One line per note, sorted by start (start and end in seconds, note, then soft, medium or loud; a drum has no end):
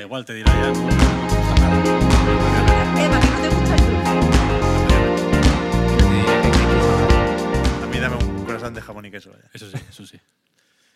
0.45 0.59 F1 medium
0.45 1.26 F3 medium
0.45 4.85 F3 medium
0.45 4.84 C4 medium
0.45 1.26 C4 medium
0.45 2.65 D#4 medium
0.45 0.72 D#4 medium
0.45 1.26 D#4 medium
0.45 4.85 G#4 medium
0.45 0.73 G#4 medium
0.45 1.27 G#4 medium
0.45 0.73 C5 medium
0.45 kick medium
0.45 closed hi-hat medium
0.63 closed hi-hat soft
0.74 muted clean electric guitar stroke soft
0.74 closed hi-hat medium
0.88 1.12 C2 medium
0.88 1.00 D#4 medium
0.88 1.00 G#4 medium
0.88 1.00 C5 medium
0.88 closed hi-hat medium
1.00 muted clean electric guitar stroke soft
1.00 kick loud
1.00 snare loud
1.00 clap medium
1.03 clap loud
1.16 muted clean electric guitar stroke soft
1.29 1.52 G#1 medium
1.29 closed hi-hat medium
1.44 muted clean electric guitar stroke soft
1.44 closed hi-hat soft
1.55 1.78 F2 medium
1.55 muted clean electric guitar stroke soft
1.55 kick loud
1.55 closed hi-hat medium
1.71 1.82 D#4 medium
1.71 1.83 G#4 medium
1.71 1.84 C5 medium
1.71 closed hi-hat soft
1.83 2.25 F3 medium
1.83 2.26 C4 medium
1.83 1.98 D#4 medium
1.83 2.26 D#4 medium
1.83 1.98 G#4 medium
1.83 2.26 G#4 medium
1.83 1.98 C5 medium
1.83 closed hi-hat medium
2.01 2.10 C2 medium
2.01 closed hi-hat medium
2.11 2.34 G#1 medium
2.11 muted clean electric guitar stroke soft
2.11 kick loud
2.11 snare loud
2.11 clap loud
2.15 clap loud
2.27 2.38 D#4 medium
2.27 2.39 G#4 medium
2.27 2.39 C5 medium
2.39 2.68 G1 medium
2.39 2.60 F3 medium
2.39 2.61 C4 medium
2.39 2.61 D#4 medium
2.39 2.61 G#4 medium
2.39 open hi-hat medium
2.55 muted clean electric guitar stroke soft
2.55 closed hi-hat soft
2.67 2.80 F1 loud
2.67 3.47 F3 medium
2.67 3.47 C4 medium
2.67 2.93 D#4 medium
2.67 3.48 D#4 medium
2.67 9.28 F4 medium
2.67 2.94 G#4 medium
2.67 3.48 G#4 loud
2.67 2.94 C5 loud
2.67 kick loud
2.67 closed hi-hat medium
2.85 closed hi-hat soft
2.95 muted clean electric guitar stroke soft
2.95 closed hi-hat medium
3.10 3.32 A#1 medium
3.10 3.21 D#4 medium
3.10 3.21 G#4 medium
3.10 3.21 C5 medium
3.10 closed hi-hat medium
3.22 muted clean electric guitar stroke soft
3.22 kick loud
3.22 snare loud
3.22 clap medium
3.25 clap medium
3.37 muted clean electric guitar stroke soft
3.37 closed hi-hat soft
3.50 3.72 C2 medium
3.50 closed hi-hat medium
3.65 muted clean electric guitar stroke medium
3.65 closed hi-hat soft
3.78 4.00 F2 medium
3.78 kick loud
3.78 closed hi-hat medium
3.94 muted clean electric guitar stroke soft
4.05 4.47 F3 medium
4.05 4.47 C4 medium
4.05 4.23 D#4 medium
4.05 4.47 D#4 medium
4.05 4.21 G#4 medium
4.05 4.48 G#4 medium
4.05 4.20 C5 medium
4.05 closed hi-hat medium
4.21 4.31 D#2 loud
4.21 muted clean electric guitar stroke soft
4.21 closed hi-hat soft
4.33 4.55 G#1 medium
4.33 muted clean electric guitar stroke soft
4.33 kick loud
4.33 snare loud
4.33 clap loud
4.36 clap loud
4.49 4.61 D#4 medium
4.49 4.62 G#4 medium
4.49 4.62 C5 medium
4.49 closed hi-hat soft
4.60 4.83 F1 medium
4.60 4.82 F3 medium
4.60 4.82 C4 medium
4.60 4.82 D#4 medium
4.60 4.82 G#4 medium
4.60 snare soft
4.60 open hi-hat medium
4.77 muted clean electric guitar stroke medium
4.77 closed hi-hat soft
4.89 5.01 G1 loud
4.89 5.68 F3 medium
4.89 9.28 G3 medium
4.89 5.69 A#3 medium
4.89 9.28 D4 medium
4.89 5.69 D4 medium
4.89 5.15 F4 medium
4.89 5.69 G4 medium
4.89 9.28 A#4 medium
4.89 5.15 A#4 medium
4.89 5.16 D5 medium
4.89 kick medium
4.89 closed hi-hat medium
5.17 muted clean electric guitar stroke soft
5.17 closed hi-hat medium
5.32 5.54 D2 medium
5.32 5.43 F4 medium
5.32 5.43 A#4 medium
5.32 5.43 D5 medium
5.32 closed hi-hat medium
5.44 muted clean electric guitar stroke soft
5.44 kick loud
5.44 snare loud
5.44 clap medium
5.47 clap medium
5.60 muted clean electric guitar stroke soft
5.72 5.94 A#1 medium
5.72 closed hi-hat medium
5.88 muted clean electric guitar stroke soft
5.88 closed hi-hat soft
5.99 6.21 G2 loud
5.99 kick loud
5.99 closed hi-hat medium
6.15 muted clean electric guitar stroke soft
6.26 6.68 F3 medium
6.26 6.68 A#3 medium
6.26 6.68 D4 medium
6.26 6.44 F4 medium
6.26 6.69 G4 loud
6.26 6.42 A#4 medium
6.26 6.41 D5 medium
6.26 closed hi-hat medium
6.42 6.53 D2 loud
6.42 muted clean electric guitar stroke soft
6.42 closed hi-hat soft
6.53 6.84 A#1 medium
6.53 muted clean electric guitar stroke soft
6.53 kick loud
6.53 snare loud
6.53 clap loud
6.57 clap medium
6.69 6.80 F4 medium
6.69 6.81 A#4 medium
6.69 6.82 D5 medium
6.69 closed hi-hat soft
6.81 7.04 F1 medium
6.81 7.02 F3 medium
6.81 7.03 A#3 medium
6.81 7.03 D4 medium
6.81 7.03 G4 medium
6.81 muted clean electric guitar stroke soft
6.81 open hi-hat medium
6.98 muted clean electric guitar stroke soft
6.98 closed hi-hat soft
7.09 7.22 G1 medium
7.09 7.89 F3 medium
7.09 7.17 G#3 medium
7.09 7.90 D4 medium
7.09 7.35 F4 medium
7.09 7.90 G4 medium
7.09 7.36 A#4 medium
7.09 7.36 D5 medium
7.09 kick loud
7.09 closed hi-hat medium
7.16 7.92 A#3 medium
7.27 closed hi-hat soft
7.38 muted clean electric guitar stroke soft
7.38 closed hi-hat medium
7.52 7.75 C2 medium
7.52 7.63 F4 medium
7.52 7.64 A#4 medium
7.52 7.63 D5 medium
7.52 closed hi-hat soft
7.65 muted clean electric guitar stroke soft
7.65 kick loud
7.65 snare loud
7.65 clap medium
7.67 clap loud
7.80 muted clean electric guitar stroke soft
7.80 closed hi-hat soft
7.93 8.15 D2 medium
7.93 closed hi-hat medium
8.07 muted clean electric guitar stroke soft
8.07 closed hi-hat soft
8.20 8.42 G2 medium
8.20 kick loud
8.20 closed hi-hat medium
8.35 muted clean electric guitar stroke soft
8.35 closed hi-hat soft
8.46 8.89 F3 medium
8.46 8.90 A#3 medium
8.46 8.90 D4 medium
8.46 8.64 F4 medium
8.46 8.56 F4 medium
8.46 8.63 A#4 medium
8.46 8.62 D5 medium
8.46 closed hi-hat medium
8.56 8.93 G4 medium
8.64 8.74 F2 loud
8.64 closed hi-hat soft
8.76 8.98 A#1 loud
8.76 muted clean electric guitar stroke soft
8.76 kick loud
8.76 snare loud
8.76 clap loud
8.78 clap medium
8.91 9.03 F4 medium
8.91 9.04 A#4 medium
8.91 9.04 D5 medium
8.91 kick medium
8.91 closed hi-hat soft
9.03 9.26 F1 medium
9.03 9.24 F3 medium
9.03 9.25 A#3 medium
9.03 9.25 D4 medium
9.03 9.25 A#4 medium
9.03 open hi-hat medium
9.20 muted clean electric guitar stroke soft
9.20 closed hi-hat soft